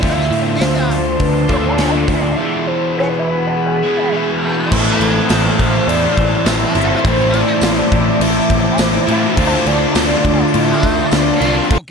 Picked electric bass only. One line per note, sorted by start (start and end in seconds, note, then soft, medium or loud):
0.03 0.29 D2 medium
0.31 0.57 A2 medium
0.60 0.87 D2 medium
0.89 1.15 D2 medium
1.20 1.46 D2 medium
1.50 1.75 D2 medium
1.78 2.04 D2 loud
2.08 2.34 D2 medium
4.72 4.90 A1 loud
5.00 5.19 A1 medium
5.30 5.48 A1 medium
5.59 5.78 A1 medium
5.87 6.06 E2 medium
6.17 6.36 A1 medium
6.45 6.64 A1 loud
6.75 6.93 G1 medium
7.05 7.41 A1 loud
7.62 7.80 A1 loud
7.92 8.10 A1 medium
8.20 8.39 A1 medium
8.50 8.68 A1 medium
8.79 8.97 A1 loud
9.08 9.26 A2 medium
9.38 9.56 D2 loud
9.66 9.85 D2 medium
9.95 10.14 D2 medium
10.25 10.43 D2 medium
10.55 10.73 A2 loud
10.83 11.02 D2 medium
11.12 11.31 D2 loud
11.41 11.59 C2 loud
11.71 11.78 F1 loud